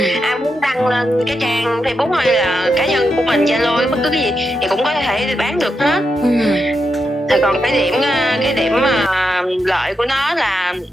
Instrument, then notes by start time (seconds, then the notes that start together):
steel-string acoustic guitar
Already playing: E2 C#4 E4 A4 C5
0.14 C#4 A4
0.55 A4
0.79 A2
1.19 A4
1.41 C#4
2.04 E2
2.25 C5
2.43 E4 A4
2.65 C5
2.69 G2
2.88 G4
3.05 F#2
3.11 E4
3.29 E2 D4
3.54 E4
3.67 G#3
3.76 C4
3.89 G#3
3.95 B3
4.32 G#3
4.54 E2
4.94 G#3
5.18 G#3
5.58 B4
5.79 D3 D4 F#4 A4
6.44 D4
6.83 A4
7.05 A2
7.30 C5
7.46 F#4
7.52 A4
7.69 D4 C5
7.94 A4
8.08 F#4
8.13 E4
8.30 A2
8.37 C4
8.57 E4
8.70 A3
8.77 C4
8.92 E3
8.96 C#4